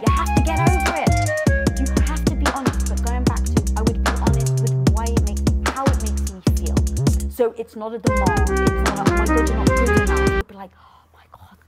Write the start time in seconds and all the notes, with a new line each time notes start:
0.07 C#2 C#6, kick, closed hi-hat
0.17 closed hi-hat
0.26 G#5, closed hi-hat
0.37 C#2, kick, closed hi-hat
0.47 G5, closed hi-hat
0.57 C#3, closed hi-hat
0.67 C#2, kick, closed hi-hat, open hi-hat
0.73 closed hi-hat
0.80 closed hi-hat
0.86 clap, closed hi-hat
0.96 closed hi-hat
1.07 G#2 F5, kick, closed hi-hat
1.12 closed hi-hat
1.17 closed hi-hat
1.22 closed hi-hat
1.26 D#5, closed hi-hat
1.37 closed hi-hat
1.47 C#2 C#5, kick, closed hi-hat
1.67 C2, kick, closed hi-hat
1.77 closed hi-hat
1.86 closed hi-hat
1.97 A#1, kick, closed hi-hat
2.07 closed hi-hat
2.17 closed hi-hat
2.27 C2, kick, closed hi-hat
2.46 clap, closed hi-hat
2.56 closed hi-hat
2.67 C2, kick, clap, closed hi-hat
2.73 closed hi-hat
2.80 closed hi-hat
2.86 closed hi-hat
2.97 closed hi-hat
3.07 closed hi-hat
3.27 C2, kick, closed hi-hat
3.37 closed hi-hat
3.46 D#2, closed hi-hat
3.57 C2, kick, closed hi-hat
3.67 closed hi-hat
3.77 closed hi-hat
3.87 C2, kick, closed hi-hat
4.06 clap, closed hi-hat
4.16 closed hi-hat
4.27 C3, kick, closed hi-hat
4.33 closed hi-hat
4.40 closed hi-hat
4.46 closed hi-hat
4.57 closed hi-hat
4.67 closed hi-hat
4.87 C#2, kick, closed hi-hat
4.97 closed hi-hat
5.06 closed hi-hat
5.17 C#2, kick, closed hi-hat
5.27 closed hi-hat
5.37 closed hi-hat
5.47 C#2, kick, closed hi-hat
5.67 clap, closed hi-hat
5.76 closed hi-hat
5.87 C#2, kick, clap, closed hi-hat
5.93 closed hi-hat
6.00 closed hi-hat
6.06 closed hi-hat
6.17 closed hi-hat
6.27 closed hi-hat
6.47 C#2, kick, closed hi-hat
6.57 closed hi-hat
6.66 closed hi-hat
6.77 C#2, kick, closed hi-hat
6.87 closed hi-hat
6.97 C#3, closed hi-hat
7.07 C#2, kick, closed hi-hat, open hi-hat
7.13 closed hi-hat
7.20 closed hi-hat
8.07 C2 D#3 G3 C4 G4 C5, kick, closed hi-hat
8.17 closed hi-hat
8.26 C2 G#4, kick, closed hi-hat
8.37 kick, closed hi-hat
8.47 G4, closed hi-hat
8.57 closed hi-hat
8.67 C2, kick, closed hi-hat
8.86 clap, closed hi-hat
8.96 closed hi-hat
9.07 C2 F4, kick, clap, closed hi-hat
9.17 closed hi-hat
9.26 D#4, closed hi-hat
9.37 closed hi-hat
9.47 closed hi-hat
9.67 C2 C5, kick, closed hi-hat
9.77 closed hi-hat
9.86 D#2 G#4, closed hi-hat
9.97 C2, kick, closed hi-hat
10.07 G4, closed hi-hat
10.17 closed hi-hat
10.27 C2, kick, closed hi-hat